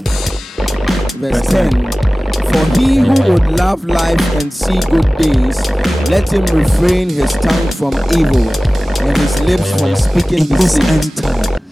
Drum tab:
CC |x---------------|----------------|----------------|----------------|
RD |----------------|----------------|----------------|----------------|
HH |--x---o---x---x-|--x---o---x---x-|--x---o---x---x-|--x---o---x-x-x-|
SD |--------o-------|--------o-------|--------o-------|--------o-------|
BD |o-o-------------|o--o-------o----|o-o-------------|o--o-------o----|

CC |----------------|----------------|----------------|
RD |x---x---x---x---|x---x---x---x---|x---x---x---x---|
HH |--x---o---x---x-|--x---o---x---x-|--x---o---x---x-|
SD |--------o-------|--------o-------|--------o-------|
BD |o-o-------------|o--o-------o----|o-o-------------|